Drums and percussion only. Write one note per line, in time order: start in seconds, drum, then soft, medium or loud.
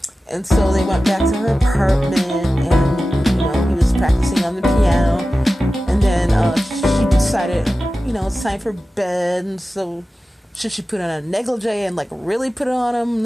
0.51 kick loud
0.51 closed hi-hat loud
0.51 tambourine medium
0.65 tambourine soft
0.79 closed hi-hat medium
0.79 tambourine medium
0.93 tambourine soft
1.06 snare loud
1.06 clap medium
1.06 closed hi-hat loud
1.06 tambourine medium
1.34 closed hi-hat medium
1.34 tambourine medium
1.48 tambourine soft
1.61 kick loud
1.61 closed hi-hat medium
1.61 tambourine medium
1.88 kick medium
1.88 closed hi-hat medium
1.88 tambourine medium
2.04 tambourine soft
2.16 snare loud
2.16 clap medium
2.16 closed hi-hat medium
2.16 tambourine loud
2.44 closed hi-hat medium
2.44 tambourine medium
2.71 kick loud
2.71 closed hi-hat medium
2.71 tambourine medium
2.85 tambourine soft
2.98 closed hi-hat medium
2.98 tambourine soft
3.13 tambourine soft
3.26 snare loud
3.26 clap medium
3.26 closed hi-hat loud
3.26 tambourine medium
3.54 closed hi-hat medium
3.54 tambourine medium
3.81 kick loud
3.81 closed hi-hat loud
3.81 tambourine medium
4.09 kick medium
4.09 closed hi-hat medium
4.09 tambourine soft
4.23 tambourine soft
4.36 snare loud
4.36 clap medium
4.36 closed hi-hat medium
4.36 tambourine loud
4.64 closed hi-hat medium
4.64 tambourine medium
4.78 kick medium
4.91 kick loud
4.91 closed hi-hat medium
4.91 tambourine medium
5.05 tambourine soft
5.19 closed hi-hat medium
5.19 tambourine soft
5.46 snare loud
5.46 clap medium
5.46 closed hi-hat medium
5.46 tambourine medium
5.74 closed hi-hat medium
5.74 tambourine soft
5.88 tambourine soft
6.01 kick loud
6.01 closed hi-hat medium
6.01 tambourine medium
6.29 kick medium
6.29 closed hi-hat medium
6.29 tambourine medium
6.44 tambourine soft
6.56 snare medium
6.56 clap medium
6.56 closed hi-hat medium
6.56 tambourine loud
6.85 closed hi-hat medium
6.85 tambourine medium
7.12 kick loud
7.12 closed hi-hat loud
7.12 tambourine medium
7.26 tambourine soft
7.39 closed hi-hat medium
7.39 tambourine soft
7.66 snare loud
7.66 clap medium
7.66 closed hi-hat medium
7.66 tambourine medium
7.94 closed hi-hat medium
7.94 tambourine soft
8.08 tambourine soft
8.21 kick loud
8.21 closed hi-hat medium
8.21 tambourine soft
8.49 kick medium
8.49 closed hi-hat medium
8.49 tambourine medium
8.77 closed hi-hat medium
8.77 high tom medium
8.77 tambourine loud
9.04 mid tom medium
9.04 open hi-hat medium
9.04 tambourine soft
9.18 floor tom medium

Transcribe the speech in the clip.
And so they went back to her apartment, and you know, he was practicing on the piano, and then uh, she decided, you know, it's time for bed, and so should she put on a negligee and like really put it on him?